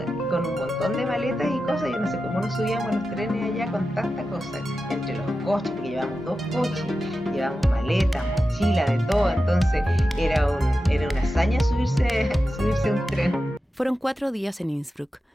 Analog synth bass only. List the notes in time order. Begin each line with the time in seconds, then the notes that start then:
7.63 A#1
7.76 A#1
7.88 A#2
8.13 A#1
8.37 A#2
8.62 F2
8.87 A#2
9.12 A#1
9.37 F2
9.74 F1
9.86 F2
10.11 F1
10.36 F2
10.61 C2
10.85 F2
11.10 F1
11.35 C#2
11.72 C#2
11.85 C#3
12.09 C#2
12.34 C#3
12.59 G#1
12.84 C#3
13.08 C#2
13.33 C#3